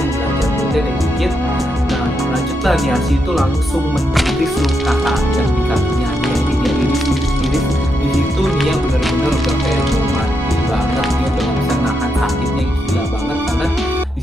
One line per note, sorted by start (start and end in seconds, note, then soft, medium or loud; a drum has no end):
0.00 0.33 C#2 medium
0.00 3.04 G#4 medium
0.00 3.04 C#5 medium
0.00 3.04 E5 medium
0.00 0.68 B5 medium
0.00 impact medium
0.12 0.73 C#4 loud
0.12 cabasa soft
0.26 1.42 C#3 medium
0.26 1.42 F#3 medium
0.26 1.43 B3 medium
0.26 1.43 E4 medium
0.26 1.44 G#4 medium
0.41 0.51 G#1 loud
0.41 0.56 G#3 loud
0.41 closed hi-hat medium
0.41 cabasa medium
0.58 0.65 G#4 medium
0.58 cabasa soft
0.71 2.79 B3 loud
0.71 0.86 C#4 medium
0.71 14.04 C#6 medium
0.71 kick loud
0.71 cabasa soft
1.00 1.10 E2 medium
1.00 1.16 E4 medium
1.00 closed hi-hat medium
1.00 low conga medium
1.00 cabasa medium
1.17 kick loud
1.17 cabasa soft
1.30 cabasa soft
1.45 2.16 C#3 medium
1.45 2.16 F#3 medium
1.45 2.17 B3 medium
1.45 2.17 E4 medium
1.45 2.18 G#4 medium
1.59 1.70 C#2 loud
1.59 closed hi-hat medium
1.59 cabasa medium
1.76 1.85 C#2 medium
1.76 1.84 G#4 medium
1.76 kick medium
1.76 cabasa soft
1.89 2.18 E4 medium
1.89 snare medium
1.89 cabasa soft
2.06 low conga medium
2.18 2.36 C#3 medium
2.18 2.36 F#3 medium
2.18 2.36 B3 medium
2.18 2.34 C#4 medium
2.18 2.36 E4 medium
2.18 2.37 F#4 medium
2.18 closed hi-hat medium
2.18 cabasa medium
2.35 2.43 C#4 medium
2.35 cabasa soft
2.49 cabasa soft
2.64 2.73 B1 medium
2.64 3.06 C#3 medium
2.64 3.06 F#3 medium
2.64 3.07 B3 medium
2.64 3.07 E4 medium
2.64 3.07 B4 loud
2.78 2.93 G#3 loud
2.78 closed hi-hat loud
2.78 cabasa medium
2.95 3.02 G#4 medium
2.95 cabasa soft
3.08 3.28 D2 loud
3.08 3.24 C#4 medium
3.08 7.80 F#5 medium
3.08 kick loud
3.08 cabasa soft
3.38 3.48 F#2 medium
3.38 3.54 E4 loud
3.38 closed hi-hat medium
3.38 low conga medium
3.38 cabasa medium
3.54 kick loud
3.54 cabasa medium
3.68 3.95 D4 medium
3.68 cabasa soft
3.97 4.08 D2 loud
3.97 4.29 E4 medium
3.97 kick medium
3.97 closed hi-hat medium
3.97 cabasa medium
4.14 4.22 D2 medium
4.14 4.21 G#4 medium
4.14 kick loud
4.14 cabasa soft
4.27 4.56 E4 medium
4.27 4.58 F#4 loud
4.27 snare medium
4.27 cabasa soft
4.57 5.08 D2 medium
4.57 4.72 C#4 loud
4.57 5.18 G#4 loud
4.57 closed hi-hat medium
4.57 low conga medium
4.57 cabasa medium
4.73 4.81 C#4 medium
4.73 cabasa soft
4.87 cabasa soft
5.01 6.17 C#3 medium
5.01 6.17 F#3 medium
5.01 6.18 B3 medium
5.01 6.18 E4 medium
5.01 6.19 G#4 loud
5.16 5.27 D1 medium
5.16 5.31 G#3 loud
5.16 5.47 A4 loud
5.16 closed hi-hat medium
5.16 cabasa medium
5.33 5.40 G#4 medium
5.33 cabasa soft
5.46 5.62 C#4 medium
5.46 6.05 F#4 loud
5.46 kick loud
5.46 cabasa soft
5.75 5.86 F#2 medium
5.75 5.91 E4 medium
5.75 closed hi-hat medium
5.75 low conga medium
5.75 cabasa medium
5.92 kick loud
5.92 cabasa soft
6.06 7.50 D4 medium
6.06 cabasa soft
6.20 6.91 D3 medium
6.20 6.91 F#3 medium
6.20 6.92 B3 medium
6.20 6.93 E4 medium
6.24 6.93 G#4 loud
6.35 6.45 D2 loud
6.35 closed hi-hat medium
6.35 cabasa medium
6.52 6.60 D2 medium
6.52 6.59 G#4 medium
6.52 kick loud
6.52 cabasa soft
6.65 6.93 E4 medium
6.65 snare medium
6.65 cabasa soft
6.82 low conga medium
6.95 7.10 C#4 medium
6.95 closed hi-hat medium
6.95 cabasa medium
7.11 7.19 D2 loud
7.11 7.19 C#4 medium
7.11 cabasa soft
7.24 7.61 D1 medium
7.24 cabasa soft
7.40 7.50 C#3 medium
7.40 7.51 F#3 medium
7.40 7.51 B3 medium
7.40 7.51 E4 medium
7.40 7.51 G#4 medium
7.40 kick medium
7.52 9.73 C#3 medium
7.52 9.74 F#3 medium
7.52 7.69 G#3 loud
7.52 9.74 B3 medium
7.52 9.75 E4 medium
7.52 closed hi-hat medium
7.52 cabasa medium
7.56 9.75 B4 medium
7.70 7.78 D2 loud
7.70 7.78 G#4 medium
7.70 cabasa soft
7.83 8.04 C#2 loud
7.83 8.00 C#4 medium
7.83 12.55 G#4 medium
7.83 12.55 E5 medium
7.83 12.55 B5 medium
7.83 kick loud
7.83 cabasa soft
8.13 8.24 E2 medium
8.13 8.29 E4 loud
8.13 closed hi-hat medium
8.13 djembe slap soft
8.13 low conga medium
8.13 cabasa medium
8.30 kick loud
8.30 cabasa soft
8.44 8.71 G#4 loud
8.44 cabasa soft
8.59 djembe tone medium
8.73 8.83 C#2 medium
8.73 8.87 F#4 loud
8.73 kick medium
8.73 closed hi-hat medium
8.73 djembe tone medium
8.73 cabasa medium
8.88 8.98 C#2 medium
8.88 8.97 G#4 medium
8.88 kick loud
8.88 djembe slap medium
8.88 djembe bass medium
8.88 cabasa soft
9.03 9.31 E4 medium
9.03 9.63 E4 loud
9.03 snare medium
9.03 cabasa soft
9.19 djembe tone medium
9.32 9.84 C#2 medium
9.32 9.48 C#4 loud
9.32 closed hi-hat medium
9.32 djembe slap medium
9.32 low conga medium
9.32 cabasa medium
9.49 9.56 C#4 medium
9.49 djembe slap soft
9.49 cabasa soft
9.62 10.22 C#4 loud
9.62 cabasa soft
9.77 10.92 C#3 medium
9.77 10.93 F#3 medium
9.77 10.93 B3 medium
9.77 10.94 E4 medium
9.77 9.90 G#4 loud
9.77 10.94 G#4 loud
9.77 djembe bass medium
9.92 10.02 G#1 medium
9.92 10.06 G#3 medium
9.92 closed hi-hat medium
9.92 djembe slap soft
9.92 cabasa medium
10.08 10.16 G#4 medium
10.08 djembe tone medium
10.08 djembe bass loud
10.08 cabasa soft
10.21 12.29 B3 medium
10.21 10.37 C#4 medium
10.21 kick loud
10.21 cabasa soft
10.51 10.61 E2 medium
10.51 10.67 E4 loud
10.51 closed hi-hat medium
10.51 djembe slap soft
10.51 low conga medium
10.51 cabasa medium
10.67 kick loud
10.67 cabasa soft
10.81 cabasa soft
10.95 11.66 C#3 medium
10.95 11.67 F#3 medium
10.95 11.67 B3 medium
10.95 11.68 E4 medium
10.95 djembe tone medium
10.99 11.68 G#4 loud
11.10 11.21 C#2 loud
11.10 closed hi-hat medium
11.10 cabasa medium
11.27 11.35 C#2 medium
11.27 11.34 G#4 medium
11.27 kick medium
11.27 djembe slap medium
11.27 djembe bass medium
11.27 cabasa soft
11.40 11.68 E4 medium
11.40 snare medium
11.40 cabasa soft
11.56 djembe slap medium
11.56 low conga medium
11.68 11.86 C#3 medium
11.68 11.86 F#3 medium
11.68 11.87 B3 medium
11.68 11.85 C#4 loud
11.68 11.87 E4 medium
11.68 11.87 F#4 medium
11.68 closed hi-hat medium
11.68 djembe tone medium
11.68 cabasa medium
11.86 11.94 C#4 medium
11.86 cabasa soft
12.00 cabasa soft
12.15 12.24 B1 medium
12.15 12.57 C#3 medium
12.15 12.57 F#3 medium
12.15 12.57 B3 medium
12.15 12.58 E4 medium
12.15 12.28 G#4 loud
12.15 12.58 B4 loud
12.15 djembe bass medium
12.29 12.44 G#3 loud
12.29 closed hi-hat medium
12.29 djembe bass medium
12.29 cabasa medium
12.46 12.53 G#4 medium
12.46 cabasa soft
12.59 12.79 D2 loud
12.59 12.75 C#4 medium
12.59 14.04 F#5 medium
12.59 14.04 D6 medium
12.59 kick loud
12.59 cabasa soft
12.88 12.99 F#2 medium
12.88 13.04 E4 loud
12.88 closed hi-hat loud
12.88 djembe slap soft
12.88 low conga medium
12.88 cabasa medium
13.05 kick loud
13.05 cabasa soft
13.18 13.49 D4 medium
13.18 cabasa soft
13.34 djembe tone medium
13.48 13.58 D2 loud
13.48 13.79 E4 loud
13.48 kick medium
13.48 closed hi-hat medium
13.48 djembe tone medium
13.48 cabasa medium
13.64 13.73 D2 medium
13.64 13.72 G#4 medium
13.64 kick medium
13.64 djembe slap medium
13.64 djembe bass medium
13.64 cabasa soft
13.77 14.04 E4 medium
13.77 14.04 F#4 loud
13.77 snare medium
13.77 cabasa soft
13.94 djembe tone medium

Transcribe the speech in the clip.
mengganjal mulutnya dia gigit. Nah lanjutlah Niasi itu langsung mengiris luka yang di kakinya Nia ini. Dia iris iris iris di situ Nia bener-bener udah kayak mau mati banget dia udah nggak bisa nahan sakitnya gila banget karena di